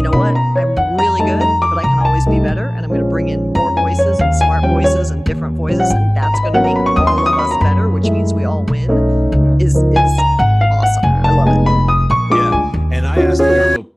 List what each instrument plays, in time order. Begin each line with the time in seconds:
Already playing: upright piano A#3 C#4 D#4
0.12 upright bass B2, upright piano A#3 C#4 D#4 B5
0.35 upright piano A#5
0.56 upright piano C#5
0.77 upright bass F2, upright piano F#5
0.98 upright piano A#5
1.19 upright piano G3 A3 D#4 A5
1.41 upright piano A#5
1.62 upright piano D6
1.84 upright bass C2, upright piano A#5
2.00 upright piano G#5
2.05 upright piano A5
2.26 upright piano G3 A3 D#4
2.48 upright bass A#1
2.90 upright piano F3 G#3 C#4
3.55 upright bass F2, upright piano A#5
3.77 upright piano G#5
3.99 upright piano C#5
4.19 upright bass D#2, upright piano F5
4.41 upright piano G#5
4.62 upright piano F3 G3 C#4 G5
4.84 upright piano C#5
5.26 upright bass D#2
5.69 upright bass A#1, upright piano F3 G3 C#4
5.80 upright piano F#5
5.90 upright bass G#1, upright piano G5
6.23 upright piano A#5
6.34 upright piano B5
6.43 upright piano D#5
6.53 upright piano F#3 A#3 B3 C#4 F#5
6.64 upright piano A#5
6.76 upright piano B5
6.86 upright piano C#6
6.96 upright bass D#2, upright piano D#6
7.07 upright piano C6
7.18 upright piano C#6
7.26 upright piano D#6
7.33 upright piano C#6
7.39 upright piano B5
7.51 upright piano A#5
7.61 upright bass F#2, upright piano B5
8.03 upright piano G#3 A3 E4
8.68 upright bass B1
8.89 upright piano A3 C#4 D#4
9.32 upright bass C#2
9.74 upright piano F3 A#3 D#4
9.96 upright piano G#5
10.18 upright piano A#5
10.39 upright bass G#1, upright piano F#5
10.61 upright piano F5
10.83 upright piano F#5
11.03 upright bass F1, upright piano G#5
11.24 upright piano A5
11.45 upright piano G#3 B3 D#4 G#5
11.66 upright piano B5
11.88 upright piano D#6
12.10 upright bass A#1, upright piano C#6
12.30 upright piano G#3 D4 F4 D6
12.52 upright bass D2, upright piano G#5
12.74 upright bass D#2
13.16 upright piano C#4 F4 F#4
13.39 upright piano C#4 F4 G#4, flute C#5
13.49 upright piano C#4 F4 F#4